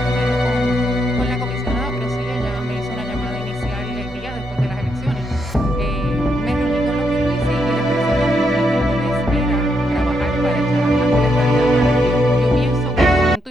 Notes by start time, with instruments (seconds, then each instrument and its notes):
Already playing: double bass section B1, harp B2 F#3, cello section B2, viola section B3, clarinet B4, violin section D5 F#5 B6 C7, vibraphone F#5
0.23 harp B2
0.70 harp B2
1.18 harp B3, clarinet G4, taiko
1.66 double bass section B1, cello section B2, harp B2, viola section B3, clarinet G4, vibraphone D5 C#6, violin section D5 F#5, taiko, reverse cymbal
2.16 harp B2
2.40 taiko
2.53 violin section B6
2.64 harp B2, clarinet F#4
3.14 harp B2, taiko
3.63 harp B2, taiko
4.10 harp B2
4.58 harp B2, taiko mid
4.82 taiko low-mid
5.07 harp B3, taiko mid
5.31 taiko low
5.54 double bass section B1, harp B2, french horn section B3 B4, viola section D4, vibraphone B4 D6, violin section B4 D5 D6 F#6 A6, taiko, impact
6.01 harp B2, clarinet F#3, cello section D4
6.26 taiko
6.49 harp B3, taiko low
6.96 harp B2
7.19 taiko low
7.42 harp B2, clarinet G3, cello section E4, taiko
7.89 harp B2
8.12 taiko
8.35 harp B2
8.81 harp B3, taiko
9.27 double bass section B1, harp B2, clarinet F#3, french horn section B3 B4, cello section D4, viola section D4, violin section B4 D5, taiko
9.75 harp B2
9.98 taiko
10.21 harp B3, taiko low
10.68 harp B2
10.90 taiko low
11.11 harp B2, clarinet D3, cello section B3, vibraphone A4 A5, taiko
11.58 harp B2
11.82 taiko
12.04 harp B2
12.51 harp B3, taiko
12.96 double bass section E2, harp E2, viola section A3, clarinet A3, french horn section B3 A4, vibraphone D4 D5, cello section F#4, violin section B4 E5 E6, taiko